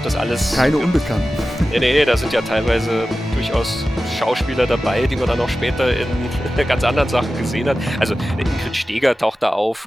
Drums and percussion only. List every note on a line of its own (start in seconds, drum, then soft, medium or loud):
0.08 kick loud
0.08 open hi-hat medium
0.41 kick medium
0.52 snare loud
0.52 open hi-hat medium
0.95 kick loud
0.95 open hi-hat medium
1.17 kick medium
1.39 snare loud
1.39 open hi-hat medium
1.60 kick loud
1.82 open hi-hat medium
2.14 kick medium
2.25 snare loud
2.25 open hi-hat soft
2.67 kick loud
2.67 open hi-hat medium
3.11 snare loud
3.11 open hi-hat medium
3.33 kick medium
3.53 kick loud
3.53 open hi-hat medium
3.87 kick medium
3.97 snare loud
3.97 open hi-hat medium
4.41 kick loud
4.41 snare medium
4.52 snare medium
4.73 mid tom medium
4.83 snare medium
5.05 kick medium
5.16 snare medium
5.27 kick loud
5.27 crash medium
5.48 kick medium
5.48 crash soft
5.59 crash soft
5.70 kick medium
5.70 crash soft
5.81 crash soft
5.91 kick medium
5.91 crash soft
6.03 crash soft
6.13 kick medium
6.13 crash soft
6.24 crash soft
6.35 kick medium
6.35 crash soft
6.46 crash medium
6.56 kick medium
6.56 crash soft
6.68 crash soft
6.78 kick medium
6.78 crash soft
6.89 crash medium
6.99 kick medium
6.99 crash medium
7.12 crash medium
7.22 snare medium
7.33 snare medium
7.44 high tom medium
7.55 high tom loud
7.65 high tom medium
7.76 mid tom medium
7.87 mid tom loud
7.97 mid tom loud
8.08 mid tom medium
8.19 mid tom loud
8.30 floor tom loud
8.41 floor tom loud
8.46 kick loud
8.46 snare medium
8.46 crash medium